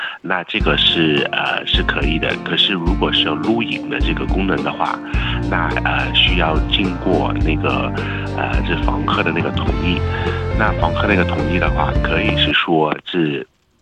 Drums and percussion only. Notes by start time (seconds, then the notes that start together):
0.60 kick, closed hi-hat
0.89 closed hi-hat
1.17 cross-stick, closed hi-hat
1.45 closed hi-hat
1.74 kick, closed hi-hat
2.02 kick, closed hi-hat
2.30 cross-stick, closed hi-hat
2.59 closed hi-hat
2.87 kick, closed hi-hat
3.15 closed hi-hat
3.43 cross-stick, closed hi-hat
3.72 closed hi-hat
4.00 kick, closed hi-hat
4.29 kick, closed hi-hat
4.57 cross-stick, closed hi-hat
4.85 closed hi-hat
5.13 kick, closed hi-hat
5.42 closed hi-hat
5.71 cross-stick, closed hi-hat
5.99 closed hi-hat
6.28 kick, closed hi-hat
6.56 kick, closed hi-hat
6.84 cross-stick, closed hi-hat
7.13 closed hi-hat
7.41 kick, closed hi-hat
7.69 closed hi-hat
7.97 cross-stick, closed hi-hat
8.26 closed hi-hat
8.53 kick, closed hi-hat
8.83 kick, closed hi-hat
9.12 snare
9.40 mid tom
9.54 floor tom
9.68 kick, crash
9.98 open hi-hat
10.26 cross-stick, open hi-hat
10.54 kick, open hi-hat
10.68 kick
10.82 kick, open hi-hat
11.11 open hi-hat
11.38 cross-stick, open hi-hat
11.67 kick, open hi-hat
11.95 kick, open hi-hat
12.24 open hi-hat